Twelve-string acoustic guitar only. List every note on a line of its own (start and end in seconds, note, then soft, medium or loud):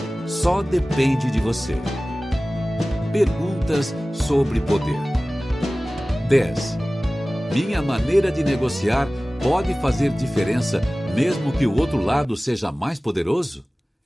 0.00 0.19 A2 medium
0.00 0.19 E3 medium
0.00 0.20 A3 medium
0.00 0.19 C#4 medium
0.00 0.17 A4 medium
0.18 0.41 A3 medium
0.18 0.43 C#4 medium
0.18 0.42 A4 medium
0.42 0.66 D3 medium
0.42 0.66 A3 medium
0.42 0.66 D4 medium
0.42 0.65 F#4 medium
0.66 0.89 A3 medium
0.66 0.90 D4 soft
0.66 0.90 F#4 medium
0.89 1.13 D3 medium
0.89 1.14 A3 medium
0.89 1.13 D4 medium
0.89 1.12 F#4 medium
1.13 1.38 A3 soft
1.13 1.37 D4 soft
1.13 1.37 F#4 medium
1.37 1.61 F#3 medium
1.37 1.61 B3 medium
1.37 1.60 D4 medium
1.37 1.59 F#4 medium
1.60 1.83 B3 soft
1.60 1.84 D4 medium
1.60 1.84 F#4 medium
1.83 2.08 B2 medium
1.83 2.08 F#3 medium
1.83 2.08 B3 medium
1.83 2.08 D4 medium
1.83 2.06 F#4 medium
2.07 2.32 B3 soft
2.07 2.32 D4 medium
2.07 2.31 F#4 medium
2.31 2.55 A2 medium
2.31 2.55 E3 medium
2.31 2.56 A3 medium
2.31 2.55 C#4 medium
2.31 2.54 E4 medium
2.55 2.78 A3 soft
2.55 2.79 C#4 soft
2.55 2.79 E4 soft
2.79 3.02 A2 medium
2.79 3.03 E3 medium
2.79 3.03 A3 medium
2.79 3.02 C#4 medium
2.79 3.01 E4 medium
3.02 3.26 A3 medium
3.02 3.26 C#4 medium
3.02 3.26 E4 medium
3.26 3.49 E3 medium
3.26 3.50 A3 medium
3.26 3.50 C#4 medium
3.26 3.48 E4 medium
3.50 3.73 A3 soft
3.50 3.73 C#4 medium
3.50 3.73 E4 medium
3.73 3.97 A2 medium
3.73 3.97 E3 medium
3.73 3.97 A3 medium
3.73 3.97 C#4 loud
3.73 3.95 E4 loud
3.96 4.19 A3 soft
3.96 4.21 C#4 medium
3.96 4.20 E4 medium
4.20 4.44 D3 loud
4.20 4.44 A3 medium
4.20 4.43 D4 loud
4.20 4.41 F#4 medium
4.43 4.66 A3 soft
4.43 4.66 D4 medium
4.43 4.67 F#4 medium
4.66 4.90 D3 medium
4.66 4.91 A3 medium
4.66 4.90 D4 medium
4.66 4.89 F#4 medium
4.90 5.14 A3 soft
4.90 5.14 D4 medium
4.90 5.14 F#4 medium
5.13 5.38 F#3 medium
5.13 5.38 B3 medium
5.13 5.38 D4 medium
5.13 5.37 F#4 medium
5.38 5.60 B3 soft
5.38 5.61 D4 soft
5.38 5.61 F#4 medium
5.60 5.85 B2 medium
5.60 5.85 F#3 medium
5.60 5.85 B3 medium
5.60 5.85 D4 medium
5.60 5.83 F#4 medium
5.84 6.09 B3 medium
5.84 6.09 D4 soft
5.84 6.09 F#4 medium
6.09 6.33 A2 medium
6.09 6.33 E3 medium
6.09 6.33 A3 medium
6.09 6.33 C#4 medium
6.09 6.31 E4 medium
6.32 6.55 A3 soft
6.32 6.56 C#4 soft
6.32 6.56 E4 soft
6.56 6.80 A2 medium
6.56 6.80 E3 medium
6.56 6.80 A3 medium
6.56 6.79 C#4 medium
6.56 6.78 E4 medium
6.79 7.02 A3 soft
6.79 7.03 C#4 soft
6.79 7.03 E4 medium
7.02 7.27 E3 medium
7.02 7.27 A3 medium
7.02 7.26 C#4 medium
7.02 7.25 E4 medium
7.26 7.50 A3 soft
7.26 7.50 C#4 soft
7.26 7.51 E4 medium
7.50 7.74 A2 medium
7.50 7.74 E3 medium
7.50 7.75 A3 medium
7.50 7.74 C#4 medium
7.50 7.73 E4 medium
7.74 7.97 A3 soft
7.74 7.98 C#4 soft
7.74 7.98 E4 medium
7.97 8.22 D3 medium
7.97 8.22 A3 medium
7.97 8.21 D4 medium
7.97 8.20 F#4 medium
8.21 8.44 A3 soft
8.21 8.45 D4 soft
8.21 8.45 F#4 soft
8.45 8.69 D3 medium
8.45 8.69 A3 medium
8.45 8.69 D4 medium
8.45 8.67 F#4 medium
8.68 8.92 A3 soft
8.68 8.93 D4 medium
8.68 8.93 F#4 medium
8.92 9.16 F#3 medium
8.92 9.17 B3 medium
8.92 9.16 D4 medium
8.92 9.15 F#4 medium
9.16 9.40 B3 soft
9.16 9.40 D4 soft
9.16 9.40 F#4 medium
9.39 9.64 B2 medium
9.39 9.64 F#3 medium
9.39 9.64 B3 medium
9.39 9.63 D4 medium
9.39 9.62 F#4 medium
9.63 9.88 B3 soft
9.63 9.88 D4 medium
9.63 9.87 F#4 medium
9.88 10.12 A2 medium
9.88 10.12 E3 medium
9.88 10.12 A3 medium
9.88 10.11 C#4 medium
9.88 10.10 E4 medium
10.11 10.35 A3 soft
10.11 10.35 C#4 soft
10.11 10.35 E4 soft
10.35 10.59 A2 medium
10.35 10.59 E3 medium
10.35 10.60 A3 medium
10.35 10.59 C#4 medium
10.35 10.57 E4 medium
10.58 10.82 A3 soft
10.58 10.83 C#4 soft
10.58 10.83 E4 soft
10.82 11.06 E3 medium
10.82 11.07 A3 medium
10.82 11.06 C#4 medium
10.82 11.05 E4 medium
11.06 11.30 A3 soft
11.06 11.31 C#4 soft
11.06 11.30 E4 soft
11.31 11.54 A2 medium
11.31 11.55 E3 medium
11.31 11.55 A3 medium
11.31 11.53 C#4 medium
11.31 11.52 E4 medium
11.53 11.76 A3 soft
11.53 11.78 C#4 medium
11.53 11.78 E4 medium
11.77 12.01 D3 medium
11.77 12.02 A3 medium
11.77 12.01 D4 medium
11.77 12.00 F#4 medium
12.01 12.25 A3 soft
12.01 12.25 D4 soft
12.01 12.25 F#4 medium